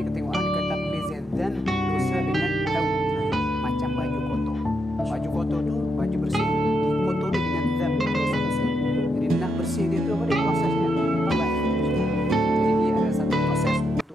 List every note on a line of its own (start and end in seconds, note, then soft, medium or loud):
0.00 1.29 D2 medium
0.00 0.96 A2 soft
0.00 1.29 D3 soft
0.33 1.30 F#3 soft
0.33 1.05 D5 medium
1.33 3.27 C2 medium
1.66 2.94 G2 soft
1.66 2.34 F#4 medium
1.99 3.27 C3 soft
2.32 3.28 D#3 soft
2.32 2.66 G4 medium
2.67 3.33 A4 medium
3.32 4.29 D2 medium
3.32 4.62 B4 medium
3.65 4.29 B2 soft
3.98 4.30 D3 soft
4.31 5.29 D2 soft
4.65 5.30 A2 soft
4.65 4.96 A5 medium
4.99 5.31 D3 soft
4.99 5.30 E5 medium
5.32 7.28 D2 medium
5.50 5.81 D3 soft
5.66 6.63 A3 soft
5.82 6.14 D3 soft
5.99 6.97 F#3 soft
6.15 6.47 D3 soft
6.32 7.29 A2 medium
6.32 7.29 A4 medium
6.49 6.80 D3 soft
6.65 7.29 A3 medium
6.82 7.13 D3 soft
6.99 7.31 F#3 medium
7.15 7.31 D3 soft
7.31 9.26 E2 medium
7.31 8.00 B4 medium
7.48 7.79 D3 soft
7.64 8.63 B3 medium
7.80 8.13 D3 medium
7.98 8.96 G#3 soft
7.98 8.06 C5 medium
8.07 8.13 B4 medium
8.15 8.46 D3 soft
8.15 8.31 C5 medium
8.31 9.27 B2 medium
8.31 9.03 B4 medium
8.47 8.79 D3 soft
8.64 9.28 B3 medium
8.81 9.12 D3 medium
8.97 9.30 G#3 medium
9.14 9.30 D3 medium
9.30 11.25 E2 medium
9.30 9.63 E3 medium
9.30 9.64 A3 medium
9.30 9.63 C#4 medium
9.30 9.62 E4 loud
9.47 9.78 E3 soft
9.63 9.96 A3 soft
9.63 9.96 C#4 medium
9.63 9.96 E4 medium
9.63 10.61 E4 medium
9.79 10.11 E3 medium
9.96 10.30 E3 medium
9.96 10.30 A3 medium
9.96 10.94 C#4 medium
9.96 10.29 C#4 medium
9.96 10.29 E4 medium
10.12 10.44 E3 medium
10.30 11.27 C#3 medium
10.30 10.62 E3 medium
10.30 10.62 A3 medium
10.30 10.63 C#4 medium
10.30 10.63 E4 medium
10.30 11.31 A4 medium
10.46 10.78 E3 medium
10.63 10.96 E3 medium
10.63 10.97 A3 medium
10.63 10.96 C#4 medium
10.63 11.28 E4 medium
10.63 10.95 E4 medium
10.79 11.11 E3 medium
10.95 11.29 A3 soft
10.95 11.28 C#4 medium
10.95 11.30 C#4 soft
10.95 11.30 E4 medium
11.13 11.29 E3 soft
11.30 13.27 D2 medium
11.30 11.63 D3 medium
11.30 11.63 A3 medium
11.30 11.63 C4 medium
11.30 11.62 F#4 medium
11.30 12.34 B4 loud
11.46 11.78 D3 soft
11.63 12.62 A3 medium
11.63 11.95 A3 soft
11.63 11.96 C4 soft
11.63 11.96 F#4 soft
11.79 12.11 D3 medium
11.96 12.30 D3 medium
11.96 12.95 F#3 medium
11.96 12.29 A3 medium
11.96 12.29 C4 medium
11.96 12.28 F#4 medium
12.13 12.45 D3 medium
12.30 13.28 A2 medium
12.30 12.62 D3 medium
12.30 12.63 A3 medium
12.30 12.63 C4 medium
12.30 12.63 F#4 medium
12.30 13.03 A4 medium
12.46 12.79 D3 medium
12.63 12.97 D3 medium
12.63 13.29 A3 medium
12.63 12.97 A3 medium
12.63 12.97 C4 medium
12.63 12.96 F#4 medium
12.80 13.12 D3 medium
12.96 13.29 F#3 medium
12.96 13.30 A3 soft
12.96 13.31 C4 soft
12.96 13.30 F#4 medium
13.13 13.30 D3 soft
13.29 14.01 D1 medium
13.29 14.01 D2 medium
13.29 13.64 D3 medium
13.29 13.64 A3 medium
13.29 13.64 D4 medium
13.29 13.63 E4 medium
13.29 13.63 B4 medium
13.64 14.01 A2 soft
13.64 13.97 A3 soft
13.64 13.97 D4 soft
13.64 13.97 E4 soft
13.64 13.75 C5 loud
13.97 14.01 D3 medium